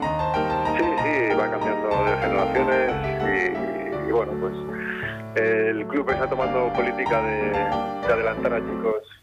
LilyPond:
<<
  \new Staff \with { instrumentName = "Grand piano" } { \time 3/4 \key g \minor \tempo 4 = 186 <ees'' bes''>8 <c'' a''>8 <bes' g''>8 <c'' a''>8 <ees'' bes''>8 <c'' a''>8 | <ees'' bes''>4 <bes' g''>4 <ees'' bes''>4 | <c'' a''>8 <bes' g''>8 <a' f''>8 <bes' g''>8 <c'' a''>8 <bes' g''>8 | <a' fis''>8 <g' e''>8 <a' fis''>4 <g' e''>4 |
<fis' d''>2.~ | <fis' d''>2 r4 | <d'' g''>4 <d'' f''>4 <d'' g''>4 | <g'' bes''>4. <f'' a''>8 <d'' g''>4 |
<b' d''>2. | }
  \new Staff \with { instrumentName = "Grand piano" } { \time 3/4 \key g \minor ees,4 <g bes ees'>4 <g bes ees'>4 | bes,4 <g bes ees'>4 <g bes ees'>4 | c,4 <a c' ees'>4 <a c' ees'>4 | cis,4 <g ais cis'>4 <g ais cis'>4 |
d,4 <fis a>4 <fis a>4 | a,4 <fis a>4 <fis a>4 | g,,4 <g bes d'>4 <g bes d'>4 | d,4 <g bes d'>4 <g bes d'>4 |
a,,4 <fis a c'>4 <fis a c'>4 | }
>>